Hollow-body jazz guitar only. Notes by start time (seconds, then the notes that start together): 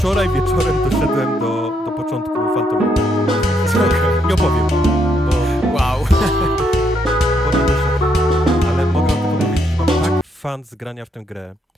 0.91 G#3 C#4 E4
2.80 G#3 B3 F#4 A#4
3.74 G#3 B3 F#4 A#4
4.84 D3 A3 C4 F4
5.62 G3 B3 F4 A4
7.53 F#3 C#4 E4
8.46 F3 B3 D#4 G#4
9.39 E3 G#3 D4 F#4